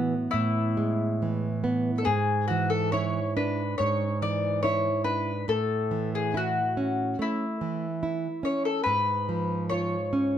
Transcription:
Already playing: nylon-string guitar A2 E3 B3, mandolin F#4
0.31 nylon-string guitar A2, mandolin E4
0.77 nylon-string guitar G#3
1.22 nylon-string guitar E3
1.64 nylon-string guitar B3
1.98 mandolin A4
2.05 nylon-string guitar G#2, mandolin G#4
2.48 nylon-string guitar E3, mandolin F#4
2.70 mandolin A4
2.92 nylon-string guitar E4, mandolin C#5
3.37 nylon-string guitar D4, mandolin B4
3.78 nylon-string guitar G#2, mandolin C#5
4.22 nylon-string guitar E3, mandolin D5
4.63 nylon-string guitar E4, mandolin C#5
5.04 nylon-string guitar D4, mandolin B4
5.48 nylon-string guitar A2, mandolin A4
5.91 nylon-string guitar E3
6.15 mandolin G#4
6.34 nylon-string guitar E4, mandolin F#4
6.77 nylon-string guitar C#4
7.19 nylon-string guitar A3, mandolin E4
7.61 nylon-string guitar E3
8.03 nylon-string guitar E4
8.43 nylon-string guitar C#4, mandolin C#5
8.65 mandolin A4
8.84 nylon-string guitar G#2, mandolin B4
9.29 nylon-string guitar F3
9.70 nylon-string guitar F4, mandolin C#5
10.13 nylon-string guitar C#4

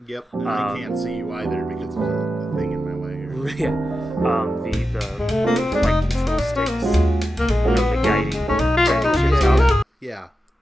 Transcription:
0.33 grand piano A#2 F3 C4 D4 G4
0.87 grand piano F3 A#3 C4 F4
1.41 grand piano E2 E3 G3
1.45 grand piano D4 F#4
1.96 grand piano A2 E3 G3 C#4
2.01 grand piano B4
2.51 grand piano D2 D3 F3 C4
2.55 grand piano A4
3.61 grand piano C2 C3 D#3 D4
3.66 grand piano A#4
3.91 grand piano D#5
4.01 grand piano D5
4.10 grand piano C5
4.17 grand piano F2 F3 G3 D#4
4.22 grand piano A4
4.46 grand piano D5
4.60 grand piano C5
4.72 upright bass A#1, ride
5.01 hi-hat pedal, ride
5.09 upright bass C2
5.18 upright bass A1, tenor saxophone G#3
5.28 upright bass F1, tenor saxophone A3, ride
5.44 grand piano A3 C4 D4 F4, tenor saxophone A#3
5.56 tenor saxophone C4, hi-hat pedal, ride
5.71 grand piano G#3 C4 D#4 G#4, tenor saxophone D4, muted upright bass stroke, ride
5.82 upright bass F1, ride
5.87 tenor saxophone D#4
6.01 tenor saxophone G3
6.10 tenor saxophone C4, hi-hat pedal, ride
6.27 tenor saxophone D#4, ride
6.38 upright bass A#1, tenor saxophone D4, ride
6.56 tenor saxophone C#4
6.66 tenor saxophone A#3, hi-hat pedal, ride
6.82 grand piano G#3 C#4 F4 F#4, tenor saxophone G#3
6.93 upright bass D#2, ride
7.21 hi-hat pedal, ride
7.37 upright bass C#2, tenor saxophone A#3, ride
7.48 upright bass A#1, tenor saxophone G#3, ride
7.65 grand piano G#3 C#4 F4 F#4, tenor saxophone A#3
7.77 tenor saxophone B3, hi-hat pedal, ride
7.94 tenor saxophone C4
8.03 upright bass F#1, grand piano A3 C#4 E4 G#4, tenor saxophone C#4, ride
8.22 tenor saxophone E3
8.31 tenor saxophone G#3, hi-hat pedal, ride
8.40 upright bass A1
8.48 upright bass A#1, grand piano A3 C#4 D#4 G#4, tenor saxophone C#4
8.59 upright bass B1, tenor saxophone D#4, ride
8.77 tenor saxophone F4
8.86 tenor saxophone C#4, hi-hat pedal, ride
9.02 tenor saxophone D#4, ride
9.13 upright bass C#2, tenor saxophone F4, ride
9.31 tenor saxophone G#4
9.41 upright bass C2, grand piano G#3 C4 D#4 F4, tenor saxophone G4, hi-hat pedal, ride
9.57 tenor saxophone A#4, ride
9.68 upright bass G#1, tenor saxophone G#4, ride

